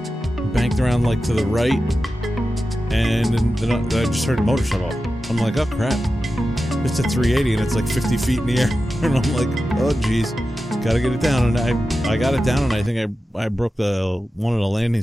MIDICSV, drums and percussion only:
0, 0, Header, 1, 3, 480
1, 0, Start_track
1, 0, Tempo, 666667
1, 513, Time_signature, 4, 2, 24, 8
1, 9261, End_track
2, 0, Start_track
2, 0, Title_t, "Djembe"
2, 179, Note_on_c, 9, 63, 53
2, 182, Note_on_c, 9, 62, 44
2, 251, Note_off_c, 9, 63, 0
2, 254, Note_off_c, 9, 62, 0
2, 410, Note_on_c, 9, 64, 81
2, 482, Note_off_c, 9, 64, 0
2, 885, Note_on_c, 9, 63, 52
2, 887, Note_on_c, 9, 62, 42
2, 957, Note_off_c, 9, 63, 0
2, 959, Note_off_c, 9, 62, 0
2, 1221, Note_on_c, 9, 62, 47
2, 1227, Note_on_c, 9, 63, 57
2, 1293, Note_off_c, 9, 62, 0
2, 1299, Note_off_c, 9, 63, 0
2, 1361, Note_on_c, 9, 64, 88
2, 1433, Note_off_c, 9, 64, 0
2, 1613, Note_on_c, 9, 62, 62
2, 1685, Note_off_c, 9, 62, 0
2, 1708, Note_on_c, 9, 63, 55
2, 1780, Note_off_c, 9, 63, 0
2, 1855, Note_on_c, 9, 63, 55
2, 1927, Note_off_c, 9, 63, 0
2, 2092, Note_on_c, 9, 62, 46
2, 2093, Note_on_c, 9, 64, 76
2, 2164, Note_off_c, 9, 62, 0
2, 2165, Note_off_c, 9, 64, 0
2, 2333, Note_on_c, 9, 63, 52
2, 2405, Note_off_c, 9, 63, 0
2, 2806, Note_on_c, 9, 63, 50
2, 2810, Note_on_c, 9, 62, 47
2, 2878, Note_off_c, 9, 63, 0
2, 2882, Note_off_c, 9, 62, 0
2, 3149, Note_on_c, 9, 63, 58
2, 3156, Note_on_c, 9, 62, 49
2, 3221, Note_off_c, 9, 63, 0
2, 3228, Note_off_c, 9, 62, 0
2, 3295, Note_on_c, 9, 64, 86
2, 3367, Note_off_c, 9, 64, 0
2, 3532, Note_on_c, 9, 62, 50
2, 3604, Note_off_c, 9, 62, 0
2, 3634, Note_on_c, 9, 63, 55
2, 3706, Note_off_c, 9, 63, 0
2, 3773, Note_on_c, 9, 62, 43
2, 3845, Note_off_c, 9, 62, 0
2, 4013, Note_on_c, 9, 62, 44
2, 4013, Note_on_c, 9, 63, 53
2, 4085, Note_off_c, 9, 62, 0
2, 4085, Note_off_c, 9, 63, 0
2, 4256, Note_on_c, 9, 64, 76
2, 4328, Note_off_c, 9, 64, 0
2, 4723, Note_on_c, 9, 63, 49
2, 4729, Note_on_c, 9, 62, 49
2, 4795, Note_off_c, 9, 63, 0
2, 4801, Note_off_c, 9, 62, 0
2, 5064, Note_on_c, 9, 62, 46
2, 5067, Note_on_c, 9, 63, 53
2, 5136, Note_off_c, 9, 62, 0
2, 5139, Note_off_c, 9, 63, 0
2, 5210, Note_on_c, 9, 64, 83
2, 5282, Note_off_c, 9, 64, 0
2, 5451, Note_on_c, 9, 62, 66
2, 5523, Note_off_c, 9, 62, 0
2, 5553, Note_on_c, 9, 63, 54
2, 5625, Note_off_c, 9, 63, 0
2, 5691, Note_on_c, 9, 63, 51
2, 5763, Note_off_c, 9, 63, 0
2, 5925, Note_on_c, 9, 64, 67
2, 5926, Note_on_c, 9, 62, 47
2, 5997, Note_off_c, 9, 64, 0
2, 5998, Note_off_c, 9, 62, 0
2, 6645, Note_on_c, 9, 62, 49
2, 6648, Note_on_c, 9, 63, 50
2, 6717, Note_off_c, 9, 62, 0
2, 6720, Note_off_c, 9, 63, 0
2, 6982, Note_on_c, 9, 63, 55
2, 6986, Note_on_c, 9, 62, 47
2, 7054, Note_off_c, 9, 63, 0
2, 7058, Note_off_c, 9, 62, 0
2, 7130, Note_on_c, 9, 64, 79
2, 7202, Note_off_c, 9, 64, 0
2, 7371, Note_on_c, 9, 62, 63
2, 7443, Note_off_c, 9, 62, 0
2, 7474, Note_on_c, 9, 63, 57
2, 7546, Note_off_c, 9, 63, 0
2, 7618, Note_on_c, 9, 62, 55
2, 7690, Note_off_c, 9, 62, 0
2, 7846, Note_on_c, 9, 62, 50
2, 7850, Note_on_c, 9, 63, 50
2, 7918, Note_off_c, 9, 62, 0
2, 7922, Note_off_c, 9, 63, 0
2, 8092, Note_on_c, 9, 64, 67
2, 8164, Note_off_c, 9, 64, 0
2, 8573, Note_on_c, 9, 62, 46
2, 8573, Note_on_c, 9, 63, 60
2, 8645, Note_off_c, 9, 62, 0
2, 8645, Note_off_c, 9, 63, 0
2, 8914, Note_on_c, 9, 62, 56
2, 8918, Note_on_c, 9, 63, 63
2, 8986, Note_off_c, 9, 62, 0
2, 8990, Note_off_c, 9, 63, 0
2, 9051, Note_on_c, 9, 64, 77
2, 9123, Note_off_c, 9, 64, 0
2, 9261, End_track
3, 0, Start_track
3, 0, Title_t, "Drums"
3, 33, Note_on_c, 9, 82, 54
3, 105, Note_off_c, 9, 82, 0
3, 173, Note_on_c, 9, 36, 101
3, 174, Note_on_c, 9, 82, 34
3, 245, Note_off_c, 9, 36, 0
3, 246, Note_off_c, 9, 82, 0
3, 415, Note_on_c, 9, 75, 75
3, 416, Note_on_c, 9, 82, 72
3, 487, Note_off_c, 9, 75, 0
3, 488, Note_off_c, 9, 82, 0
3, 513, Note_on_c, 9, 36, 113
3, 513, Note_on_c, 9, 82, 52
3, 585, Note_off_c, 9, 36, 0
3, 585, Note_off_c, 9, 82, 0
3, 654, Note_on_c, 9, 82, 34
3, 726, Note_off_c, 9, 82, 0
3, 893, Note_on_c, 9, 82, 65
3, 965, Note_off_c, 9, 82, 0
3, 993, Note_on_c, 9, 75, 71
3, 993, Note_on_c, 9, 82, 51
3, 1065, Note_off_c, 9, 75, 0
3, 1065, Note_off_c, 9, 82, 0
3, 1133, Note_on_c, 9, 82, 32
3, 1205, Note_off_c, 9, 82, 0
3, 1372, Note_on_c, 9, 36, 96
3, 1372, Note_on_c, 9, 82, 62
3, 1444, Note_off_c, 9, 36, 0
3, 1444, Note_off_c, 9, 82, 0
3, 1472, Note_on_c, 9, 36, 53
3, 1472, Note_on_c, 9, 37, 77
3, 1472, Note_on_c, 9, 82, 57
3, 1544, Note_off_c, 9, 36, 0
3, 1544, Note_off_c, 9, 37, 0
3, 1544, Note_off_c, 9, 82, 0
3, 1612, Note_on_c, 9, 75, 70
3, 1613, Note_on_c, 9, 82, 31
3, 1684, Note_off_c, 9, 75, 0
3, 1685, Note_off_c, 9, 82, 0
3, 1850, Note_on_c, 9, 82, 67
3, 1922, Note_off_c, 9, 82, 0
3, 1951, Note_on_c, 9, 82, 56
3, 2023, Note_off_c, 9, 82, 0
3, 2091, Note_on_c, 9, 82, 34
3, 2093, Note_on_c, 9, 36, 97
3, 2163, Note_off_c, 9, 82, 0
3, 2165, Note_off_c, 9, 36, 0
3, 2193, Note_on_c, 9, 75, 74
3, 2265, Note_off_c, 9, 75, 0
3, 2332, Note_on_c, 9, 82, 72
3, 2404, Note_off_c, 9, 82, 0
3, 2431, Note_on_c, 9, 36, 110
3, 2433, Note_on_c, 9, 82, 52
3, 2503, Note_off_c, 9, 36, 0
3, 2505, Note_off_c, 9, 82, 0
3, 2572, Note_on_c, 9, 46, 40
3, 2573, Note_on_c, 9, 82, 33
3, 2644, Note_off_c, 9, 46, 0
3, 2645, Note_off_c, 9, 82, 0
3, 2670, Note_on_c, 9, 75, 75
3, 2742, Note_off_c, 9, 75, 0
3, 2812, Note_on_c, 9, 46, 52
3, 2812, Note_on_c, 9, 82, 63
3, 2884, Note_off_c, 9, 46, 0
3, 2884, Note_off_c, 9, 82, 0
3, 2912, Note_on_c, 9, 82, 54
3, 2984, Note_off_c, 9, 82, 0
3, 3053, Note_on_c, 9, 82, 33
3, 3125, Note_off_c, 9, 82, 0
3, 3292, Note_on_c, 9, 36, 96
3, 3293, Note_on_c, 9, 46, 50
3, 3293, Note_on_c, 9, 75, 69
3, 3293, Note_on_c, 9, 82, 61
3, 3364, Note_off_c, 9, 36, 0
3, 3365, Note_off_c, 9, 46, 0
3, 3365, Note_off_c, 9, 75, 0
3, 3365, Note_off_c, 9, 82, 0
3, 3395, Note_on_c, 9, 37, 74
3, 3395, Note_on_c, 9, 82, 55
3, 3467, Note_off_c, 9, 37, 0
3, 3467, Note_off_c, 9, 82, 0
3, 3533, Note_on_c, 9, 82, 32
3, 3605, Note_off_c, 9, 82, 0
3, 3632, Note_on_c, 9, 36, 59
3, 3704, Note_off_c, 9, 36, 0
3, 3771, Note_on_c, 9, 46, 54
3, 3771, Note_on_c, 9, 82, 65
3, 3843, Note_off_c, 9, 46, 0
3, 3843, Note_off_c, 9, 82, 0
3, 3870, Note_on_c, 9, 75, 69
3, 3871, Note_on_c, 9, 82, 53
3, 3942, Note_off_c, 9, 75, 0
3, 3943, Note_off_c, 9, 82, 0
3, 4010, Note_on_c, 9, 46, 45
3, 4011, Note_on_c, 9, 82, 36
3, 4012, Note_on_c, 9, 36, 94
3, 4082, Note_off_c, 9, 46, 0
3, 4083, Note_off_c, 9, 82, 0
3, 4084, Note_off_c, 9, 36, 0
3, 4253, Note_on_c, 9, 46, 56
3, 4253, Note_on_c, 9, 82, 68
3, 4325, Note_off_c, 9, 46, 0
3, 4325, Note_off_c, 9, 82, 0
3, 4351, Note_on_c, 9, 36, 105
3, 4352, Note_on_c, 9, 82, 51
3, 4423, Note_off_c, 9, 36, 0
3, 4424, Note_off_c, 9, 82, 0
3, 4493, Note_on_c, 9, 46, 45
3, 4493, Note_on_c, 9, 75, 79
3, 4493, Note_on_c, 9, 82, 31
3, 4565, Note_off_c, 9, 46, 0
3, 4565, Note_off_c, 9, 75, 0
3, 4565, Note_off_c, 9, 82, 0
3, 4734, Note_on_c, 9, 46, 51
3, 4734, Note_on_c, 9, 82, 59
3, 4806, Note_off_c, 9, 46, 0
3, 4806, Note_off_c, 9, 82, 0
3, 4833, Note_on_c, 9, 82, 48
3, 4905, Note_off_c, 9, 82, 0
3, 4972, Note_on_c, 9, 82, 29
3, 5044, Note_off_c, 9, 82, 0
3, 5068, Note_on_c, 9, 75, 80
3, 5140, Note_off_c, 9, 75, 0
3, 5210, Note_on_c, 9, 46, 55
3, 5210, Note_on_c, 9, 82, 58
3, 5211, Note_on_c, 9, 36, 94
3, 5282, Note_off_c, 9, 46, 0
3, 5282, Note_off_c, 9, 82, 0
3, 5283, Note_off_c, 9, 36, 0
3, 5306, Note_on_c, 9, 37, 76
3, 5307, Note_on_c, 9, 82, 54
3, 5311, Note_on_c, 9, 36, 52
3, 5378, Note_off_c, 9, 37, 0
3, 5379, Note_off_c, 9, 82, 0
3, 5383, Note_off_c, 9, 36, 0
3, 5449, Note_on_c, 9, 82, 32
3, 5521, Note_off_c, 9, 82, 0
3, 5687, Note_on_c, 9, 46, 53
3, 5687, Note_on_c, 9, 75, 83
3, 5688, Note_on_c, 9, 82, 62
3, 5759, Note_off_c, 9, 46, 0
3, 5759, Note_off_c, 9, 75, 0
3, 5760, Note_off_c, 9, 82, 0
3, 5790, Note_on_c, 9, 82, 52
3, 5862, Note_off_c, 9, 82, 0
3, 5926, Note_on_c, 9, 46, 48
3, 5927, Note_on_c, 9, 82, 34
3, 5931, Note_on_c, 9, 36, 93
3, 5998, Note_off_c, 9, 46, 0
3, 5999, Note_off_c, 9, 82, 0
3, 6003, Note_off_c, 9, 36, 0
3, 6168, Note_on_c, 9, 46, 56
3, 6168, Note_on_c, 9, 82, 65
3, 6240, Note_off_c, 9, 46, 0
3, 6240, Note_off_c, 9, 82, 0
3, 6269, Note_on_c, 9, 75, 78
3, 6269, Note_on_c, 9, 82, 47
3, 6272, Note_on_c, 9, 36, 106
3, 6341, Note_off_c, 9, 75, 0
3, 6341, Note_off_c, 9, 82, 0
3, 6344, Note_off_c, 9, 36, 0
3, 6411, Note_on_c, 9, 46, 48
3, 6412, Note_on_c, 9, 82, 31
3, 6483, Note_off_c, 9, 46, 0
3, 6484, Note_off_c, 9, 82, 0
3, 6651, Note_on_c, 9, 46, 54
3, 6652, Note_on_c, 9, 82, 61
3, 6723, Note_off_c, 9, 46, 0
3, 6724, Note_off_c, 9, 82, 0
3, 6751, Note_on_c, 9, 82, 47
3, 6823, Note_off_c, 9, 82, 0
3, 6890, Note_on_c, 9, 75, 81
3, 6891, Note_on_c, 9, 82, 29
3, 6962, Note_off_c, 9, 75, 0
3, 6963, Note_off_c, 9, 82, 0
3, 7131, Note_on_c, 9, 46, 53
3, 7131, Note_on_c, 9, 82, 57
3, 7133, Note_on_c, 9, 36, 95
3, 7203, Note_off_c, 9, 46, 0
3, 7203, Note_off_c, 9, 82, 0
3, 7205, Note_off_c, 9, 36, 0
3, 7230, Note_on_c, 9, 37, 75
3, 7230, Note_on_c, 9, 82, 53
3, 7302, Note_off_c, 9, 37, 0
3, 7302, Note_off_c, 9, 82, 0
3, 7374, Note_on_c, 9, 82, 33
3, 7446, Note_off_c, 9, 82, 0
3, 7470, Note_on_c, 9, 75, 80
3, 7472, Note_on_c, 9, 36, 54
3, 7542, Note_off_c, 9, 75, 0
3, 7544, Note_off_c, 9, 36, 0
3, 7612, Note_on_c, 9, 46, 52
3, 7613, Note_on_c, 9, 82, 60
3, 7684, Note_off_c, 9, 46, 0
3, 7685, Note_off_c, 9, 82, 0
3, 7716, Note_on_c, 9, 82, 49
3, 7788, Note_off_c, 9, 82, 0
3, 7853, Note_on_c, 9, 36, 93
3, 7853, Note_on_c, 9, 46, 48
3, 7854, Note_on_c, 9, 82, 32
3, 7925, Note_off_c, 9, 36, 0
3, 7925, Note_off_c, 9, 46, 0
3, 7926, Note_off_c, 9, 82, 0
3, 8094, Note_on_c, 9, 46, 55
3, 8094, Note_on_c, 9, 75, 88
3, 8094, Note_on_c, 9, 82, 63
3, 8166, Note_off_c, 9, 46, 0
3, 8166, Note_off_c, 9, 75, 0
3, 8166, Note_off_c, 9, 82, 0
3, 8191, Note_on_c, 9, 82, 50
3, 8192, Note_on_c, 9, 36, 104
3, 8263, Note_off_c, 9, 82, 0
3, 8264, Note_off_c, 9, 36, 0
3, 8333, Note_on_c, 9, 46, 48
3, 8333, Note_on_c, 9, 82, 34
3, 8405, Note_off_c, 9, 46, 0
3, 8405, Note_off_c, 9, 82, 0
3, 8571, Note_on_c, 9, 46, 55
3, 8572, Note_on_c, 9, 82, 58
3, 8643, Note_off_c, 9, 46, 0
3, 8644, Note_off_c, 9, 82, 0
3, 8672, Note_on_c, 9, 75, 77
3, 8672, Note_on_c, 9, 82, 49
3, 8744, Note_off_c, 9, 75, 0
3, 8744, Note_off_c, 9, 82, 0
3, 8811, Note_on_c, 9, 46, 32
3, 8812, Note_on_c, 9, 82, 32
3, 8883, Note_off_c, 9, 46, 0
3, 8884, Note_off_c, 9, 82, 0
3, 9050, Note_on_c, 9, 46, 57
3, 9050, Note_on_c, 9, 82, 60
3, 9052, Note_on_c, 9, 36, 96
3, 9122, Note_off_c, 9, 46, 0
3, 9122, Note_off_c, 9, 82, 0
3, 9124, Note_off_c, 9, 36, 0
3, 9147, Note_on_c, 9, 37, 76
3, 9148, Note_on_c, 9, 82, 54
3, 9152, Note_on_c, 9, 36, 54
3, 9219, Note_off_c, 9, 37, 0
3, 9220, Note_off_c, 9, 82, 0
3, 9224, Note_off_c, 9, 36, 0
3, 9261, End_track
0, 0, End_of_file